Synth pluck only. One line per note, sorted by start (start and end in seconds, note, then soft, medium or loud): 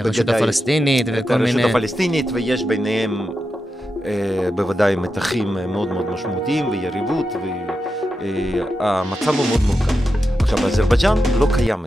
0.23 0.30 F4 medium
0.40 0.47 F4 loud
0.57 0.61 F4 medium
1.25 1.29 F4 loud
1.59 1.66 F4 medium
1.76 1.83 F4 loud
1.93 1.97 F4 medium
2.60 2.65 F4 loud
2.94 3.02 F4 medium
3.11 3.19 F4 loud
3.28 3.33 F4 medium
3.96 4.00 F4 loud
4.30 4.37 F4 medium
4.47 4.54 F4 loud
4.64 4.68 F4 medium
5.31 5.36 F#4 loud
5.65 5.73 F4 medium
5.82 5.90 F4 medium
5.99 6.04 F4 medium
6.67 6.72 F#4 loud
7.01 7.08 F4 medium
7.18 7.25 F4 loud
7.35 7.39 F4 medium
8.03 8.07 F#4 medium
8.37 8.44 F4 medium
8.54 8.61 F4 loud
8.70 8.75 F4 medium
9.38 9.46 F4 medium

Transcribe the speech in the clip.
את הרשות הפלסטינית וכל מיני... את הרשות הפלסטינית, ויש ביניהם אה, בוודאי מתחים מאוד מאוד משמעותיים ויריבות, והמצב אה, הוא מאוד מורכב. עכשיו, באזרבייג'אן לא קיים